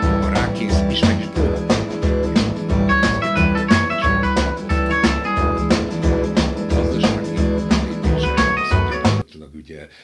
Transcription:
Already playing: clean electric guitar A4
0.01 upright bass A1, steel-string acoustic guitar A2 E3 G3 C#4 E4, kick, closed hi-hat
0.21 steel-string acoustic guitar G3 C#4 E4, muted upright bass stroke, kick, closed hi-hat
0.35 upright bass A1, steel-string acoustic guitar E3 G3 C#4 E4, snare, closed hi-hat
0.54 steel-string acoustic guitar G3 C#4 E4, muted upright bass stroke, closed hi-hat
0.68 upright bass E2, steel-string acoustic guitar A2 E3 G3 C#4 E4, kick, closed hi-hat
0.88 steel-string acoustic guitar G3 C#4 E4, muted upright bass stroke, closed hi-hat
1.01 upright bass F#2, steel-string acoustic guitar E3 G3 C#4 E4, snare, closed hi-hat
1.21 steel-string acoustic guitar G3 C#4 E4, closed hi-hat
1.35 upright bass E1, steel-string acoustic guitar E2 B2 E3 G#3 D4 E4, kick, closed hi-hat
1.54 steel-string acoustic guitar E3 G#3 D4 E4, muted upright bass stroke, closed hi-hat
1.68 upright bass G#1, steel-string acoustic guitar E3 G#3 D4 E4, snare, closed hi-hat
1.88 steel-string acoustic guitar E3 G#3 D4 E4, muted upright bass stroke, snare, closed hi-hat
2.01 upright bass G#1, steel-string acoustic guitar E2 B2 E3 G#3 D4 E4, kick, closed hi-hat
2.23 upright bass D2, steel-string acoustic guitar E3 G#3 D4 E4, closed hi-hat
2.35 upright bass G#1, steel-string acoustic guitar E3 G#3 D4 E4, snare, closed hi-hat
2.55 steel-string acoustic guitar E3 G#3 D4 E4, muted upright bass stroke, closed hi-hat
2.68 upright bass A1, steel-string acoustic guitar A2 E3 G3 C#4 E4, kick, closed hi-hat
2.88 steel-string acoustic guitar G3 C#4 E4, clean electric guitar C#5, muted upright bass stroke, kick, closed hi-hat
3.02 upright bass A1, steel-string acoustic guitar E3 G3 C#4 E4, snare, closed hi-hat
3.22 steel-string acoustic guitar G3 C#4 E4, clean electric guitar E5, closed hi-hat
3.35 upright bass E2, steel-string acoustic guitar A2 E3 G3 C#4 E4, clean electric guitar B4, kick, closed hi-hat
3.55 steel-string acoustic guitar G3 C#4 E4, clean electric guitar A4, muted upright bass stroke, closed hi-hat
3.68 upright bass F#2, steel-string acoustic guitar E3 G3 C#4 E4, clean electric guitar C#5, snare, closed hi-hat
3.89 steel-string acoustic guitar G3 C#4 E4, clean electric guitar E5, muted upright bass stroke, closed hi-hat
4.02 upright bass A1, steel-string acoustic guitar A2 E3 G3 C#4 E4, clean electric guitar C#5, kick, closed hi-hat
4.22 steel-string acoustic guitar G3 C#4 E4, clean electric guitar B4, muted upright bass stroke, kick, closed hi-hat
4.36 upright bass C#2, steel-string acoustic guitar E3 G3 C#4 E4, snare, closed hi-hat
4.56 steel-string acoustic guitar G3 C#4 E4, closed hi-hat
4.69 upright bass C#2, steel-string acoustic guitar A2 E3 G3 C#4 E4, clean electric guitar A4, kick, closed hi-hat
4.89 upright bass G1, steel-string acoustic guitar G3 C#4 E4, clean electric guitar C#5, closed hi-hat
5.02 upright bass C#2, steel-string acoustic guitar E3 G3 E4, clean electric guitar A4, snare, closed hi-hat
5.22 steel-string acoustic guitar G3 C#4 E4, clean electric guitar G#4, muted upright bass stroke, closed hi-hat
5.36 upright bass E1, steel-string acoustic guitar E2 B2 E3 G#3 D4 E4, kick, closed hi-hat
5.55 steel-string acoustic guitar E3 G#3 D4 E4, muted upright bass stroke, kick, closed hi-hat
5.69 upright bass E1, steel-string acoustic guitar E3 G#3 D4 E4, snare, closed hi-hat
5.88 steel-string acoustic guitar E3 G#3 D4 E4, muted upright bass stroke, snare, closed hi-hat
6.02 upright bass B1, steel-string acoustic guitar E2 B2 E3 G#3 D4 E4, kick, closed hi-hat
6.22 steel-string acoustic guitar E3 G#3 D4 E4, muted upright bass stroke, closed hi-hat
6.35 upright bass C#2, steel-string acoustic guitar E3 G#3 D4 E4, snare, closed hi-hat
6.55 steel-string acoustic guitar E3 G#3 D4 E4, muted upright bass stroke, closed hi-hat
6.69 upright bass E1, steel-string acoustic guitar E2 B2 E3 G#3 D4 E4, kick, closed hi-hat
6.90 steel-string acoustic guitar E3 G#3 D4 E4, muted upright bass stroke, closed hi-hat
7.02 upright bass G#1, steel-string acoustic guitar E3 G#3 D4 E4, snare, closed hi-hat
7.23 steel-string acoustic guitar E3 G#3 D4 E4, muted upright bass stroke, closed hi-hat
7.36 upright bass G#1, steel-string acoustic guitar E2 B2 E3 G#3 D4 E4, kick, closed hi-hat
7.56 upright bass D2, steel-string acoustic guitar E3 G#3 D4 E4, closed hi-hat
7.69 upright bass C#2, steel-string acoustic guitar E3 G#3 D4 E4, snare, closed hi-hat
7.90 steel-string acoustic guitar E3 G#3 D4 E4, muted upright bass stroke, closed hi-hat
8.02 upright bass B1, steel-string acoustic guitar B2 D#3 A3 B3 F#4, kick, closed hi-hat
8.22 steel-string acoustic guitar A3 B3 F#4, clean electric guitar B4, muted upright bass stroke, kick, closed hi-hat
8.36 upright bass B1, steel-string acoustic guitar D#3 A3 B3 F#4, clean electric guitar C#5, snare, closed hi-hat
8.57 steel-string acoustic guitar A3 B3 F#4, clean electric guitar D#5, muted upright bass stroke, closed hi-hat
8.69 upright bass F#2, steel-string acoustic guitar B2 D#3 A3 B3 F#4, clean electric guitar B4, kick, closed hi-hat
8.90 steel-string acoustic guitar A3 B3 F#4, clean electric guitar C#5, muted upright bass stroke, closed hi-hat
9.02 upright bass G#2, steel-string acoustic guitar D#3 A3 B3 F#4, snare, closed hi-hat

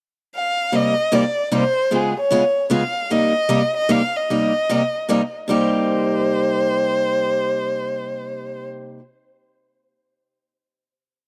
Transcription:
0.36 violin F5
0.72 steel-string acoustic guitar C3 G3 A#3 D#4 G4, violin D#5
1.12 steel-string acoustic guitar C3 G3 A#3 D#4 G4, violin D5
1.51 steel-string acoustic guitar C3 G3 A#3 D#4 G4, violin C5
1.91 steel-string acoustic guitar C#3 G#3 B3 F4 G#4
1.95 violin G#4
2.20 violin C#5
2.31 steel-string acoustic guitar C#3 G#3 B3 F4 G#4
2.70 steel-string acoustic guitar C#3 G#3 B3 F4 G#4, violin F5
3.10 steel-string acoustic guitar C3 G3 A#3 D#4 G4, violin D#5
3.49 steel-string acoustic guitar C3 G3 A#3 D#4 G4
3.77 violin D#5
3.89 steel-string acoustic guitar C3 G3 A#3 D#4 G4, violin F5
4.16 violin D#5
4.30 steel-string acoustic guitar C3 G3 A#3 D#4 G4
4.69 steel-string acoustic guitar C3 G3 A#3 D#4 G4
5.09 steel-string acoustic guitar C3 G3 A#3 D#4 G4
5.48 steel-string acoustic guitar C3 G3 A#3 D#4 G4
5.52 violin C5

